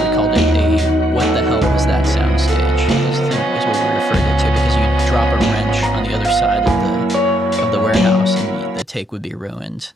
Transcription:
Already playing: G#1 F#3 B3 D#4 F#4 B4
0.35 D#2, snare, closed hi-hat
0.78 closed hi-hat
1.20 C#4 F#4 A4, snare, closed hi-hat
1.61 C#2 E3 F#3 B3 C#4 E4 B4 D#5, kick, closed hi-hat
2.03 F3 B3 D#5, closed hi-hat
2.07 G#3 C#4 E4
2.47 A4, closed hi-hat
2.88 C#3, snare, closed hi-hat
3.31 C#4, closed hi-hat
3.73 C#4, closed hi-hat
4.14 C#2, kick, closed hi-hat
4.56 closed hi-hat
4.99 closed hi-hat
5.40 G#1, snare, closed hi-hat
5.83 A#5, closed hi-hat
6.25 F5, closed hi-hat
6.66 F#2 F#3 A#3 E4 G#5, kick, closed hi-hat
7.10 closed hi-hat
7.14 C#5
7.52 closed hi-hat
7.59 C#5
7.93 F#3, snare, closed hi-hat
8.36 closed hi-hat
8.78 closed hi-hat

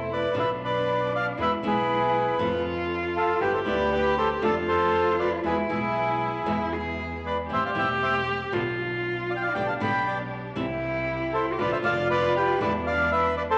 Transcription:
Already playing: E1 A3 C4 E4
0.13 B4 D5
0.34 B1 B2 D3 B3 D4 F4
0.39 B4 E5
0.65 B4 D5
1.15 D5 F5
1.37 E2 B2 E3 G#3 B3 E4 G#4 B4
1.42 E5
1.62 B1 B2 E3 G#3 B3 E4 G#4
1.67 G#4 B4
2.39 F2 C3 F3 A3 C4 F4 A4
3.16 F4 A4
3.41 G1 G3 B3 E4 G4 B4
3.54 A4 C5
3.65 D2 G3 B3 E4 G4 B4 D5
3.92 G4 B4
4.18 A4 C5
4.41 F2 D3 A3 D4 F4 A4 D5
4.68 A4 C5
5.20 B4 D5
5.43 E2 B2 E3 G#3 B3 E4 G#4 B4
5.69 B1 B2 E3 G#3 B3 E4 G#4
6.46 E2 B2 E3 G#3 B3 E4
6.73 G#4
7.26 B4 D5
7.49 A1 E3 G3 A3 C4 E4 G4 C5
7.53 E5
7.66 D5 F5
7.75 E1 E3 G3 A3 C4 E4 G4 E5 G5
8.03 C5 E5
8.52 B1 B2 D3 B3 D4 F4
9.30 D5 F5
9.36 G5
9.42 D5 F5
9.54 B1 B2 D3 G3 B3 D4 G4 D5 G5
9.66 F5 A5
9.79 B1 B2 D3 G3 B3 D4 G4 G5 B5
10.06 D5 G5
10.55 C2 C3 E3 G3 C4 E4 G4
11.33 A4 C5
11.53 G4
11.58 B1 B2 D3 B3 D4 F4 B4 D5
11.72 C5 E5
11.83 F1 B2 D3 B3 D4 F4 D5 F5
12.11 B4 D5
12.36 G4 B4
12.59 E2 B2 D3 G#3 B3 D4 E4 B4 D5
12.87 D5 F5
13.12 B4 E5
13.37 B4 D5
13.50 A4 C5

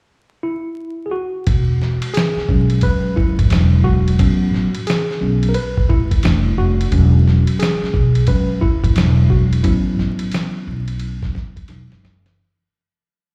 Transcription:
0.43 E4
1.06 G#4
1.11 F#4
1.47 E1, kick, ride
1.82 snare
2.02 ride
2.14 G#4, snare, hi-hat pedal, ride
2.36 muted upright bass stroke, snare
2.49 B1 F#3 G#3 C#4, kick
2.70 ride
2.81 B4, kick, ride
3.16 E4, kick
3.39 G#1, kick, ride
3.50 E1 F#3 G#3 D4, snare, hi-hat pedal, ride
3.84 F#4, kick
4.08 ride
4.19 A1 F#3 B3 C#4, kick, ride
4.53 A1, snare
4.75 ride
4.87 G#4, snare, hi-hat pedal, ride
5.11 snare
5.21 B1 F#3 B3 C#4
5.43 ride
5.49 A#4
5.54 B4, ride
5.77 kick
5.89 A1 E4, kick
6.11 kick, ride
6.23 F1 G3 A3 D4, snare, hi-hat pedal, ride
6.58 F1 F#4
6.81 ride
6.92 E1 F#3 G#3 C#4, kick, ride
7.28 snare
7.47 ride
7.59 G#4, snare, hi-hat pedal, ride
7.82 muted upright bass stroke, snare
7.94 B1, kick
8.15 ride
8.27 F#3 G#3 C#4 B4, kick, ride
8.61 E4, kick
8.83 G#1, kick, ride
8.96 E1 F#3 G#3 D4, snare, hi-hat pedal, ride
9.30 F#4, kick
9.53 ride
9.63 A1 F#3 B3 C#4 E4, kick, ride
9.99 A1, snare
10.19 ride
10.31 snare, hi-hat pedal, ride
10.67 B1
10.88 ride
10.99 ride
11.22 kick, snare
11.35 A1, kick, snare
11.56 kick, ride
11.68 E1 F#3 G#3 D#4, snare, hi-hat pedal, ride
11.90 F#1, snare
12.04 F#1, snare
12.26 snare, ride

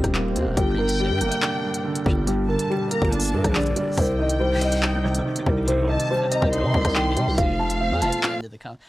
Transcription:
Already playing: G3 A#3 C4 D#4 G4 D#5, swell
0.04 D#1, kick, cross-stick, closed hi-hat
0.14 A#3, clap
0.36 D#2 C4, closed hi-hat
0.46 D#1
0.57 G1 G2 G4 G5, kick, closed hi-hat
0.78 D3 A#4
0.89 closed hi-hat
1.00 G3 G4
1.10 G2
1.21 G1 A#3 A#4, closed hi-hat
1.32 closed hi-hat
1.42 D4, clap
1.63 G2
1.74 closed hi-hat
1.84 D3
1.95 closed hi-hat
2.06 G1 G3, kick
2.27 G2 G4, closed hi-hat
2.48 D3 A#4 A5
2.59 closed hi-hat
2.70 G3 G4
2.91 A#3 A#4 A#5, closed hi-hat
3.02 G1, kick
3.12 D4 A5, closed hi-hat
3.34 G2
3.44 A#1, kick, cross-stick, closed hi-hat
3.55 D3 D5, clap
3.76 G3 D5, closed hi-hat
3.97 C2 C3 C5 G5, kick, closed hi-hat
4.19 D#3 D#5
4.29 closed hi-hat
4.40 G3 C5
4.61 C4 D#5, closed hi-hat
4.72 closed hi-hat
4.83 D#4, clap
5.04 C3
5.15 closed hi-hat
5.26 D#3
5.36 closed hi-hat
5.46 C2 G3, kick
5.68 C3 C5, closed hi-hat
5.89 D#3 D#5 A5
6.00 closed hi-hat
6.10 G3 C5
6.31 C4 D#5 A#5, closed hi-hat
6.42 C2, kick
6.53 D#4 C6, closed hi-hat
6.64 C3
6.74 C2 C3, kick
6.85 C2, kick, cross-stick, closed hi-hat
6.95 D#3 G5, clap
7.17 C3 G3 G5, closed hi-hat
7.27 C2
7.37 F1 F3 C4 A4 F5, kick, closed hi-hat
7.59 A3 A5
7.70 closed hi-hat
7.80 C4 F5
7.91 F2
8.02 F1 F4 A5, closed hi-hat
8.12 closed hi-hat
8.23 F5, clap

